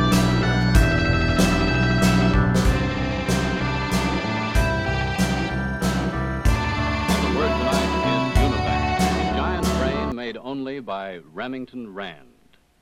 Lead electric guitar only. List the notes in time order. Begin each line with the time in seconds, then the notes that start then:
Already playing: D5
0.12 E5
0.43 F#5
0.76 E5
0.83 E5
0.92 E5
0.99 E5
1.06 E5
1.14 E5
1.22 E5
1.29 E5
1.37 E5
1.45 E5
1.53 E5
1.61 E5
1.68 E5
1.75 E5
1.83 E5
1.91 E5
1.99 E5
2.06 E5
2.14 E5
2.22 E5
2.66 C4
2.73 C4
2.81 C4
2.88 C4
2.96 C4
3.03 C4
3.11 C4
3.18 C4
3.26 C4
3.33 C4
3.42 C4
3.48 C4
3.57 C4
3.61 D4
3.68 D4
3.76 D4
3.83 D4
3.90 D4
3.98 D4
4.06 D4
4.14 D4
4.20 D4
4.29 D4
4.37 D4
4.43 D4
4.52 D4
4.56 E4
4.86 G4
4.95 G4
5.01 G4
5.07 G4
5.16 G4
5.24 G4
5.32 G4
5.39 G4
6.49 D4
6.56 D4
6.65 D4
6.72 D4
6.79 D4
6.88 D4
6.95 D4
7.01 D4
7.11 D4
7.42 E4
7.49 E4
7.57 E4
7.65 E4
7.70 E4
7.79 E4
7.86 E4
7.94 E4
8.03 E4
8.37 F#4
8.67 F#4
8.75 F#4
8.83 F#4
8.89 F#4
8.98 F#4
9.06 F#4
9.12 F#4
9.20 F#4